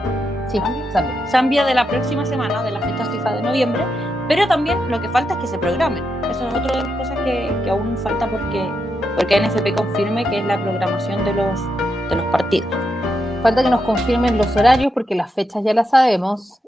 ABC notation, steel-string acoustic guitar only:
X:1
M:6/8
L:1/8
Q:3/8=65
K:Gm
V:1 name="Steel-string acoustic guitar"
[G,,D,G,B,DA]2 [G,B,DA] [G,,D,G,B,DA]2 [G,B,DA] | [A,,D,F,CDA]2 [F,CDA] [A,,D,F,CDA]2 [F,CDA] | [B,,D,F,B,DB]2 [F,B,DB] [B,,D,F,B,DB]2 [F,B,DB] | [F,CFG]2 [F,CFG] [F,CFG]2 [CFG] |
[G,,D,G,B,DA]2 [G,B,DA] [G,,D,G,B,DA]2 [G,B,DA] | [A,,D,F,CDA]2 [F,CDA] [A,,D,F,CDA]2 [F,CDA] | [B,,D,F,B,DB]2 [F,B,DB] [B,,D,F,B,DB]2 [F,B,DB] | [F,CFG]2 [F,CFG] [F,CFG]2 [CFG] |]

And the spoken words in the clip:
Sí, Zambia. Zambia. de la próxima semana, de la fecha FIFA de noviembre, pero también lo que falta es que se programen. Eso es otra de las cosas que, aún falta porque, porque NFP confirme que es la programación de los, de los partidos. Falta que nos confirmen los horarios porque las fechas ya las sabemos.